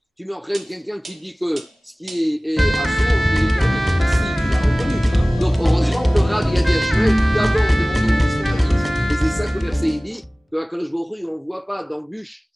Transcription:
0.55 closed hi-hat
1.05 closed hi-hat
1.56 closed hi-hat
2.08 closed hi-hat
2.56 F1 D3 G3 C4 E4 C5, kick, ride
2.74 cross-stick
2.84 F2 A4, ride
2.99 kick, cross-stick, ride
3.08 A1 D3 G3 C4 E4, kick, ride
3.24 F2
3.35 F1, cross-stick, ride
3.50 kick, ride
3.58 C2 D3 G3 C4 E4 G4, kick, cross-stick, ride
3.75 muted upright bass stroke
3.86 F2, cross-stick, ride
3.99 D3 G3 C4 F4 E5, kick, ride
4.12 F1, kick, cross-stick, ride
4.36 F1 E4, ride
4.52 kick, cross-stick, ride
4.61 E1 F3 G#3 B3 D4, kick, ride
4.79 cross-stick
4.88 G#1, ride
5.03 muted upright bass stroke, kick, cross-stick, ride
5.12 E1 F3 G#3 B3 F4, kick, ride
5.29 B1
5.38 B1 D5, ride
5.53 E5, kick, ride
5.64 B1 F3 G#3 B3 F4 E5, kick, cross-stick, ride
5.89 F5, cross-stick, ride
6.04 F3 G#3 B3 E4, muted upright bass stroke, kick, ride
6.16 G#1 G5, kick, cross-stick, ride
6.31 muted upright bass stroke
6.42 A1 D3 G3 C4 E4, ride
6.56 kick, cross-stick, ride
6.66 A1 C5, kick, ride
6.81 muted upright bass stroke, cross-stick
6.91 A2 A4, ride
7.06 G4, kick, cross-stick, ride
7.18 D2 D3 G3 C4 E4, kick, ride
7.31 A2
7.43 A1, cross-stick, ride
7.56 A4, muted upright bass stroke, kick, ride
7.68 E2 D3 G3 C4 G4, kick, cross-stick, ride
7.83 muted upright bass stroke
7.94 A2, cross-stick, ride
8.08 D3 G3 C4 D4 A4, kick, ride
8.20 A1, kick, cross-stick, ride
8.34 muted upright bass stroke
8.44 A1 G4, ride
8.58 F4, muted upright bass stroke, kick, cross-stick, ride
8.70 G1 D3 G3 C4 F4, kick, ride
8.85 cross-stick
8.95 C2, ride
9.10 muted upright bass stroke, kick, cross-stick, ride
9.20 G1 D3 G3 C4 F4, kick, ride
9.36 D2
9.46 D2, cross-stick, ride
9.60 kick, ride
9.70 D2 D3 G3 C4 D4, kick, snare
9.87 snare
10.10 D3 G3 C4 G4, muted upright bass stroke, high tom
10.22 C2, kick, mid tom
10.37 muted upright bass stroke
10.48 G1, floor tom
10.62 floor tom

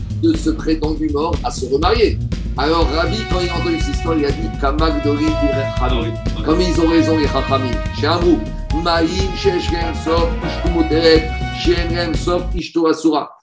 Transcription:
0.10 G#2, closed hi-hat, high conga
0.23 closed hi-hat
0.34 G#1, kick, snare, muted conga, high conga
0.47 closed hi-hat, muted conga, high conga
0.59 D1, closed hi-hat, low conga
0.72 closed hi-hat
0.83 D#1, kick, closed hi-hat, low conga
0.96 closed hi-hat, muted conga
1.09 D#2, closed hi-hat
1.21 closed hi-hat, high conga
1.33 D#1, kick, snare, muted conga
1.46 closed hi-hat, muted conga
1.57 D#2, open hi-hat, high conga, low conga
1.71 closed hi-hat
1.82 B1, kick, closed hi-hat, muted conga
1.95 kick, closed hi-hat, muted conga
2.07 B2, closed hi-hat, high conga
2.21 closed hi-hat
2.32 A1, kick, snare, high conga
2.45 closed hi-hat, muted conga, high conga
2.56 A#1, open hi-hat, low conga
2.70 closed hi-hat
2.81 B1 F#4 F#5, kick, crash, muted conga, low conga
2.94 closed hi-hat, muted conga
3.06 B2, closed hi-hat
3.19 closed hi-hat, high conga
3.31 B1, kick, snare
3.44 closed hi-hat
3.56 B2, open hi-hat, high conga, low conga
3.68 snare, closed hi-hat
3.80 B1, kick, closed hi-hat
3.93 kick, closed hi-hat, muted conga
4.05 B2, closed hi-hat, high conga
4.17 closed hi-hat, high conga
4.30 G1, kick, snare, high conga
4.43 closed hi-hat, muted conga, high conga
4.54 G#1, closed hi-hat, low conga
4.67 closed hi-hat
4.78 A1 E4 E5, kick, closed hi-hat, muted conga, low conga
4.91 closed hi-hat, muted conga
5.03 A2, closed hi-hat
5.16 closed hi-hat, high conga
5.28 A1, kick, snare, muted conga
5.40 closed hi-hat
5.52 A2, open hi-hat, high conga, low conga
5.65 closed hi-hat
5.76 A1, kick, closed hi-hat, muted conga
5.89 kick, closed hi-hat, muted conga
6.01 A2, closed hi-hat, high conga
6.13 closed hi-hat, high conga
6.26 G1, kick, snare, high conga
6.39 closed hi-hat, muted conga, high conga
6.49 G#1 D#4 D#5, closed hi-hat, low conga
6.63 closed hi-hat
6.75 kick, closed hi-hat, muted conga, low conga
6.87 closed hi-hat, muted conga
7.00 G#2, closed hi-hat
7.12 closed hi-hat, high conga
7.24 G#1, kick, snare, muted conga
7.38 closed hi-hat
7.49 G#2, open hi-hat, high conga, low conga
7.62 closed hi-hat
7.73 G#1, kick, closed hi-hat, muted conga
7.86 kick, closed hi-hat, muted conga
7.97 G#2, closed hi-hat, high conga
8.11 closed hi-hat, high conga
8.22 C#1, kick, snare, muted conga, high conga
8.34 closed hi-hat, high conga
8.46 D1, closed hi-hat, low conga
8.58 closed hi-hat
8.70 D#1 G#4 G#5, kick, closed hi-hat, low conga
8.82 closed hi-hat, muted conga
8.95 D#2, closed hi-hat
9.08 closed hi-hat, high conga
9.19 D#1, kick, snare, muted conga
9.32 closed hi-hat, muted conga
9.44 D#2, open hi-hat, high conga, low conga
9.57 snare, closed hi-hat
9.69 D#1, kick, closed hi-hat, muted conga
9.81 A#3 D#4 F#4 A#4, kick, closed hi-hat, muted conga
9.93 D#2, closed hi-hat, high conga
10.06 A#3 D#4 F#4 A#4, closed hi-hat, high conga
10.16 A1 G#3 G#4, kick, snare, muted conga, high conga
10.24 A#3 A#4
10.30 B3 B4, closed hi-hat, muted conga, high conga
10.41 A#1 A#3 C#4 D#4 F#4 A#4 C#5, open hi-hat, low conga
10.50 D#4 D#5
10.55 E4 E5, closed hi-hat
10.65 B1 F#4 F#5, kick, closed hi-hat, low conga
10.79 closed hi-hat, muted conga
10.91 B2, closed hi-hat
11.04 closed hi-hat, high conga
11.15 B1, kick, snare, muted conga
11.28 closed hi-hat, muted conga
11.40 B2, open hi-hat, high conga, low conga
11.52 snare, closed hi-hat
11.65 B1, kick, closed hi-hat, muted conga
11.77 kick, closed hi-hat
11.90 B2, closed hi-hat, high conga
12.03 closed hi-hat, high conga
12.14 G1, kick, snare, muted conga, high conga
12.27 closed hi-hat, high conga
12.38 G#1, closed hi-hat, low conga
12.51 closed hi-hat

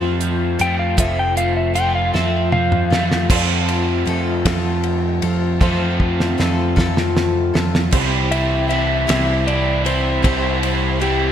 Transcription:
Already playing: F2 F3 A3 C4 F4 G4 A4 C5
0.21 F3, closed hi-hat
0.59 F2 A3 C4 F4 A4 G5, closed hi-hat
0.79 F5
0.97 F1 F2 F3 A3 C4 F4 A4 C5 E5, kick, closed hi-hat
1.19 G5
1.36 A3 F5, closed hi-hat
1.57 E5
1.74 F3 C4 F4 A4 G5, closed hi-hat
1.95 F5
2.13 F2 F3 C4 F4 A4 E5, snare
2.52 F3 F5, mid tom
2.72 mid tom
2.90 F2 A3 C4 F4 A4, snare
3.11 snare
3.29 F2 C3 F3 A3 C4 F4 A4 C5, kick, crash
3.68 ride
4.05 F2 F3 C4 F4 A4, ride
4.45 F2 F3 C4 F4 A4, kick, snare, ride
4.83 ride
5.22 F2 C4 F4 A4, ride
5.60 F2 C3 F3 A3 C4 F4 A4 C5, kick, high tom
6.00 kick
6.20 snare
6.38 F2 F3 C4 F4 A4, snare
6.76 F2 F3 C4 F4 A4, kick, snare
6.97 snare
7.17 snare
7.54 F2 C4 F4 A4, snare
7.75 snare
7.91 C2 C3 E3 G3 C4 E4 G4 C5, kick, crash
7.95 E4
8.30 G3 C4 E4 E5, ride
8.68 E3 G3 C4 E4 G4 E5, ride
9.07 C2 C3 G3 C4 E4 G4, snare, ride
9.46 E3 G3 C4 E4 D5, ride
9.84 G3 C4 E4 G4 C5, ride
10.23 C2 C3 E3 G3 C4 E4 G4 C5, kick, ride
10.62 G3 C4 E4, ride
11.00 E3 G3 C4 E4 G4, ride

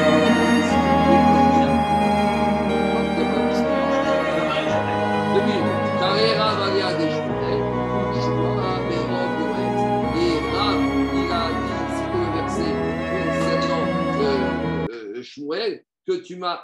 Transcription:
Already playing: F#2 D#3 A#3 B3 D#4 A#4 D#5
0.09 A#3 D#4 A#4
0.25 A#3 A#5
0.38 A#3 D#4 A#4
0.69 E2 G#3 C#4 G#5
1.00 G#3 C#4 C#5
1.20 B3
1.33 G#3 C#4 C#5
1.67 D#2 G#3 A#3 G#5
2.01 A#3 D#4 A#4
2.35 A#3 D#4 A#4
2.67 G3 A#3 D#4 A#4 G5
3.02 A#3 D#4 A#4
3.17 B3
3.35 A#3 D#4 A#4
3.66 D#3 A#3 C#4 D#4 A#4 D#5
4.02 A#3 D#4 A#4
4.20 D#4
4.37 A#3 D#4 A#4
4.69 G#2 G#3 B4 G#5
4.94 D#4
5.15 D#3
5.37 B3
5.60 G#2 C#5
5.66 A#5
5.78 G#5
5.82 D#4
5.86 F#5
5.95 G#5
6.03 D#3 E3 E5
6.25 B3
6.47 G#2 D#3 B4 D#5
6.67 D#4
6.88 D#3 A#4
7.08 B3
7.28 B1 B2 G#4 B4
7.51 D#4
7.72 B2 F#4
7.93 G#3
8.15 B1 G#4
8.38 D#4
8.60 B2 C#3 A#4 C#5
8.84 G#3
9.08 B1 G#3 B4 G#5
9.32 D#4
9.55 B2 G#4
9.80 G#3
10.03 C#2 C#4 A#4 C#6
10.25 E4
10.47 G#2
10.68 C#4
10.88 C#2 G#4
11.09 E4
11.30 G#2 A#3 F#4 A#5
11.50 C#4
11.65 A#5
11.70 C#2 G#3 E4 G#5
11.92 E4
12.13 G#2 F#4
12.35 C#4
12.55 E2 E3 G#4 E5
12.78 E4
12.98 E3 C#5
13.20 C#4
13.40 E2
13.61 E4
13.82 E3 F#3 F#5
14.02 C#4
14.22 E2 G#3 B4 G#5
14.44 E4
14.62 E3 A#4
14.84 C#4

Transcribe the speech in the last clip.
il va donner une décision qui est injuste. Il n'argumente pas j'ai fait. Non, il n'y a pas. Et alors. Deux minutes. de Shmuel, Uchua Berov. Et Rav, il a dit, cité le verset concernant euh, euh, Shmuel, que tu m'as